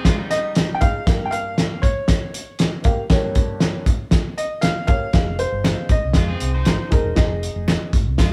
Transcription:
0.05 clean electric guitar G#3 F4, kick, snare, closed hi-hat
0.18 clean electric guitar G3 D#4
0.30 grand piano D#5, snare, closed hi-hat
0.55 snare, closed hi-hat
0.74 grand piano G5
0.81 upright piano D#4 G#4 F5, grand piano F5, kick, closed hi-hat
1.06 upright piano G2 A#3 G4 F5, kick, snare, closed hi-hat
1.25 grand piano G5
1.31 grand piano F5, closed hi-hat
1.58 snare, closed hi-hat
1.82 grand piano C#5, kick, closed hi-hat
2.08 kick, snare, closed hi-hat
2.34 closed hi-hat
2.59 snare, closed hi-hat
2.83 upright piano A#3 G4 F5, kick, closed hi-hat
3.10 upright piano G2 A#3 G4 C#5, kick, snare, closed hi-hat
3.35 kick, closed hi-hat
3.60 snare, closed hi-hat
3.86 kick, closed hi-hat
4.11 kick, snare, closed hi-hat
4.38 grand piano D#5, closed hi-hat
4.61 grand piano F5, snare, closed hi-hat
4.87 upright piano A#3 G4 C#5, grand piano F5, kick, closed hi-hat
5.13 fingered electric bass F1, upright piano D#4 G#4 F5, kick, snare, closed hi-hat
5.39 grand piano C5, closed hi-hat
5.52 fingered electric bass G1
5.64 finger snap, snare, closed hi-hat
5.89 fingered electric bass G#1, grand piano D#5, kick, closed hi-hat
6.04 fingered electric bass C2
6.13 fingered electric bass F2, clean electric guitar G#3 F4, kick, snare, closed hi-hat
6.29 clean electric guitar C4 G#4
6.40 fingered electric bass C2, closed hi-hat
6.54 clean electric guitar D#4 C5
6.65 fingered electric bass G#1, finger snap, snare, closed hi-hat
6.90 fingered electric bass D#1, upright piano D#4 G#4 A#4, kick, closed hi-hat
7.05 fingered electric bass E1
7.15 fingered electric bass F1, upright piano D#4 G4 D#5, kick, snare, closed hi-hat
7.23 upright piano G#4
7.43 closed hi-hat
7.56 fingered electric bass F1
7.68 finger snap, snare, closed hi-hat
7.93 fingered electric bass G#1, kick, closed hi-hat
8.06 fingered electric bass C2
8.18 fingered electric bass F2, clean electric guitar G#3 F4, kick, snare, closed hi-hat

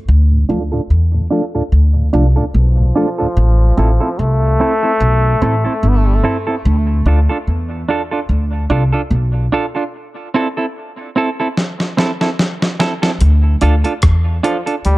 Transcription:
0.08 upright bass D2
0.32 tonewheel organ D2 A2
0.49 upright bass D2, tonewheel organ F3 A3 D4, clean electric guitar D4 F4 A4
0.72 tonewheel organ D2 A2, clean electric guitar D4 F4 A4
0.90 upright bass E2
1.14 tonewheel organ D2 A2
1.30 tonewheel organ F3 A3 D4, clean electric guitar D4 F4 A4
1.55 tonewheel organ D2 A2, clean electric guitar D4 F4 A4
1.72 upright bass D2
1.96 tonewheel organ D2 A2
2.13 upright bass C2, tonewheel organ F3 A3 D4, clean electric guitar D4 F4 A4
2.36 tonewheel organ D2 A2, clean electric guitar D4 F4 A4
2.54 upright bass B1, trombone F3
2.78 tonewheel organ D2 A2
2.96 tonewheel organ F3 A3 D4, clean electric guitar D4 F4 A4
3.18 tonewheel organ D2 A2, clean electric guitar D4 F4 A4
3.37 upright bass A1
3.77 upright bass A1, clean electric guitar C4 E4 A4
4.00 clean electric guitar C4 E4 A4
4.19 upright bass C2, trombone A3
4.60 clean electric guitar C4 E4 A4
4.83 clean electric guitar C4 E4 A4
5.00 upright bass B1
5.42 upright bass A1, clean electric guitar C4 E4 A4
5.65 clean electric guitar C4 E4 A4
5.83 upright bass G1
5.89 trombone B3
5.98 trombone A3
6.07 trombone G3
6.16 trombone A3
6.24 clean electric guitar C4 E4 A4
6.47 clean electric guitar C4 E4 A4
6.65 upright bass D2
7.06 upright bass D2, clean electric guitar D4 F4 A4
7.29 clean electric guitar D4 F4 A4
7.47 upright bass E2
7.89 clean electric guitar D4 F4 A4
8.11 clean electric guitar D4 F4 A4
8.29 upright bass D2
8.70 upright bass C2, clean electric guitar D4 F4 A4
8.93 clean electric guitar D4 F4 A4
9.11 upright bass B1
9.52 clean electric guitar D4 F4 A4
9.75 clean electric guitar D4 F4 A4
10.34 clean electric guitar C4 E4 A4
10.57 clean electric guitar C4 E4 A4
11.16 clean electric guitar C4 E4 A4
11.40 clean electric guitar C4 E4 A4
11.57 snare
11.80 snare
11.97 clean electric guitar C4 E4 A4, snare
12.21 clean electric guitar C4 E4 A4, snare
12.39 snare
12.62 snare
12.80 clean electric guitar C4 E4 A4, snare
13.02 clean electric guitar C4 E4 A4, snare
13.21 upright bass D2, closed hi-hat
13.61 upright bass D2, clean electric guitar D4 F4 A4, closed hi-hat
13.84 clean electric guitar D4 F4 A4, closed hi-hat
14.02 upright bass E2, kick, cross-stick, closed hi-hat
14.43 trombone F3, clean electric guitar D4 F4 A4, closed hi-hat
14.66 clean electric guitar D4 F4 A4, closed hi-hat
14.85 upright bass D2, trombone G3, closed hi-hat

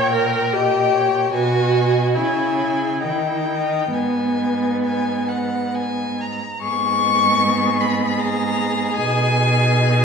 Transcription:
Already playing: cello A#2, violin A#4 G5, viola C#5
0.12 viola A#4
0.53 viola G4, violin D#5 G5
0.94 violin C#5
1.33 cello B2, viola F#4, violin B4 G#5
1.74 violin D#5
2.14 cello C#3, viola E4, violin C#5 G#5
2.57 violin G#4
3.01 cello D#3, viola D#4, violin G4 G5
3.10 viola E4
3.19 viola D#4
3.27 viola E4
3.37 viola D#4
3.45 viola E4, violin A#4
3.54 viola D#4
3.92 viola B3, violin B4 G#5
3.96 cello G#2
4.84 violin G#5
5.28 violin F#5
5.75 violin G#5
6.21 violin A#5
6.62 cello G#2, viola B3, violin G#4 C#6
7.81 violin B5
8.20 violin A#5
8.95 cello B2, viola D#4, violin G#5

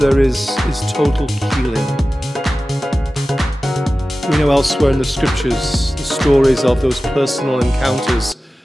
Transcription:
Already playing: upright piano G#3 D#4 G#4 B4 G#5
0.01 fm bass D#1, closed hi-hat
0.11 fm bass G#1, kick, closed hi-hat
0.24 closed hi-hat
0.35 fm bass G#2, open hi-hat
0.48 upright piano G#3 D#4 G#4 B4 F#5, closed hi-hat
0.58 fm bass G#1, kick, clap, closed hi-hat
0.71 closed hi-hat
0.82 fm bass G#2, open hi-hat
0.95 upright piano G#3 D#4 G#4 B4 F#5, closed hi-hat
1.05 fm bass G#1, upright piano D#4 G#4 B4 F#5, kick, closed hi-hat
1.18 cross-stick, closed hi-hat
1.29 fm bass G#2, open hi-hat
1.42 fm bass G#2, upright piano G#3 D#4 G#4 B4 F#5, closed hi-hat
1.51 fm bass G#1, kick, clap, closed hi-hat
1.65 cross-stick, closed hi-hat
1.75 upright piano C#3 C#4 G#4 B4 G#5, fm bass C#3, open hi-hat
1.88 fm bass C#3, closed hi-hat
1.99 fm bass C#2, kick, closed hi-hat
2.12 closed hi-hat
2.22 fm bass C#3, open hi-hat
2.35 upright piano C#3 C#4 G#4 B4 F5, cross-stick, closed hi-hat
2.45 fm bass C#2, kick, clap, closed hi-hat
2.59 closed hi-hat
2.69 fm bass C#3, open hi-hat
2.82 upright piano C#3 C#4 G#4 B4 F5, closed hi-hat
2.93 fm bass C#2, upright piano C#3 C#4 G#4 B4 F5, kick, closed hi-hat
3.06 closed hi-hat
3.16 fm bass C#3, clap, open hi-hat
3.29 upright piano C#3 C#4 G#4 B4 F5, fm bass C#3, cross-stick, closed hi-hat
3.39 fm bass C#2, kick, clap, closed hi-hat
3.53 closed hi-hat
3.63 fm bass C#3, upright piano F#3 C#4 F#4 A#4 F#5, open hi-hat
3.76 fm bass C#3, closed hi-hat
3.86 fm bass F#2, kick, closed hi-hat
3.99 closed hi-hat
4.10 fm bass F#1, open hi-hat
4.23 upright piano F#3 C#4 F#4 A#4 F5, closed hi-hat
4.33 fm bass F#2, kick, clap, closed hi-hat
4.46 closed hi-hat
4.57 fm bass F#1, open hi-hat
4.70 upright piano F#3 C#4 F#4 A#4 F5, closed hi-hat
4.80 fm bass F#2, upright piano F#3 C#4 A#4, kick, closed hi-hat
4.93 cross-stick, closed hi-hat
5.04 fm bass F#1, open hi-hat
5.17 fm bass F#1, upright piano F#3 C#4 F#4 A#4 F5, closed hi-hat
5.27 fm bass F#2, kick, clap, closed hi-hat
5.40 cross-stick, closed hi-hat
5.50 fm bass F#1, upright piano D#3 C#4 F#4 A#4 F5, open hi-hat
5.63 fm bass F#1, closed hi-hat
5.74 fm bass D#2, kick, closed hi-hat
5.87 closed hi-hat
5.97 fm bass D#1, open hi-hat
6.10 upright piano D#3 C#4 F#4 A#4 D#5, cross-stick, closed hi-hat
6.20 fm bass D#2, kick, clap, closed hi-hat
6.34 closed hi-hat
6.44 fm bass D#1, open hi-hat
6.57 upright piano D#3 C#4 F#4 A#4 D#5, closed hi-hat
6.68 fm bass D#2, upright piano D#3 C#4 F#4, kick, closed hi-hat
6.81 closed hi-hat
6.91 fm bass D#1, clap, open hi-hat
7.04 fm bass D#1, upright piano D#3 C#4 F#4 A#4 F5, cross-stick, closed hi-hat
7.27 upright piano D#3 C#4 F#4 A#4 C#5
7.38 upright piano G#3 D#4 G#4 B4 G#5
7.61 fm bass G#1, upright piano G#3 D#4 G#4 B4 F#5, kick, closed hi-hat, crash
7.74 closed hi-hat
7.85 fm bass G#2, open hi-hat
7.98 upright piano G#3 D#4 G#4 B4 F#5, closed hi-hat
8.08 fm bass G#1, kick, clap, closed hi-hat
8.21 closed hi-hat

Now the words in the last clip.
there is, is total healing. We know elsewhere in the scriptures the stories of those personal encounters